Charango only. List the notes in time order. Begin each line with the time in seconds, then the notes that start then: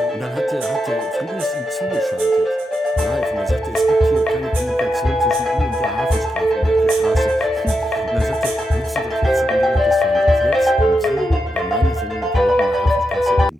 0.09 E4 A4 E5 A5
0.22 E4 A4 C5 E5 A5
0.35 E4 A4 E5 A5
0.48 E4 A4 A5
0.61 E4 A4 E5 A5
0.75 E4 A4 C5 E5 A5
0.86 E4 A4 C5 E5 A5
0.99 E4 A4 A5
1.13 E4 A4 E5 A5
1.27 E4 A4 C5 E5 A5
1.39 A4 D5 F5
1.53 D5 F5
1.66 A4 D5 F5
1.79 A4 D5 F5
1.90 A4 D5 F5
2.04 D5 F5
2.18 A4 D5 F5
2.32 A4 D5 F5
2.45 A4 D5 F5
2.58 D5 F5
2.71 A4 D5 F5
2.84 A4 D5 F5
2.98 E4 A4 C5 E5 A5
3.11 E4 A4 A5
3.24 E4 A4 E5 A5
3.36 E4 A4 C5 E5 A5
3.49 E4 A4 E5 A5
3.63 E4 A4 A5
3.75 E4 A4 E5 A5
3.88 E4 A4 C5 E5 A5
4.00 E4 A4 C5 E5 A5
4.14 E4 A4 A5
4.28 E4 A4 E5 A5
4.43 E4 A4 C5 E5 A5
4.55 E4 B4 E5 G#5
4.67 E4 B4 G#5
4.80 E4 B4 E5 G#5
4.94 E4 G#4 B4 E5 G#5
5.05 E4 G#4 B4 E5 G#5
5.20 E4 B4 G#5
5.32 E4 B4 E5 G#5
5.45 E4 G#4 B4 E5 G#5
5.59 E4 B4 E5 G#5
5.72 E4 B4 G#5
5.86 E4 B4 E5 G#5
5.98 E4 G#4 B4 E5 G#5
6.11 E4 A4 C5 E5 A5
6.24 E4 A4 A5
6.38 E4 A4 E5 A5
6.51 E4 A4 C5 E5 A5
6.64 E4 A4 E5 A5
6.77 E4 A4 A5
6.90 E4 A4 E5 A5
7.04 E4 A4 C5 E5 A5
7.16 E4 A4 C5 E5 A5
7.30 E4 A4 A5
7.43 E4 A4 E5 A5
7.56 E4 A4 C5 E5 A5
7.68 E4 A4 E5 A5
7.82 E4 A4 A5
7.95 E4 A4 E5 A5
8.07 E4 A4 C5 E5 A5
8.20 E4 A4 C5 E5 A5
8.33 E4 A4 A5
8.46 E4 A4 E5 A5
8.58 E4 A4 C5 E5 A5
8.71 E4 A4 E5 A5
8.84 E4 A4 A5
8.97 E4 A4 E5 A5
9.10 E4 A4 C5 E5 A5
9.24 E4 G4 C5 E5 G5
9.37 E4 C5 G5
9.49 E4 C5 E5 G5
9.63 E4 G4 C5 E5 G5
9.76 E4 C5 E5 G5
9.91 E4 C5 G5
10.02 E4 C5 E5 G5
10.15 E4 G4 C5 E5 G5
10.27 E4 G4 C5 E5 G5
10.40 E4 C5 G5
10.54 E4 C5 E5 G5
10.66 E4 G4 C5 E5 G5
10.80 A4 C5 F5
10.92 C5 F5
11.06 A4 C5 F5
11.17 A4 C5 F5
11.32 A4 C5 F5
11.46 C5 F5
11.58 A4 C5 F5
11.71 A4 C5 F5
11.83 A4 C5 F5
11.97 C5 F5
12.10 A4 C5 F5
12.22 A4 C5 F5
12.34 G4 B4 D5 G5 B5
12.49 B4 D5 B5
12.61 B4 D5 G5 B5
12.73 G4 B4 D5 G5 B5
12.87 B4 D5 G5 B5
12.99 B4 D5 B5
13.13 B4 D5 G5 B5
13.26 G4 B4 D5 G5 B5
13.39 G4 B4 D5 G5 B5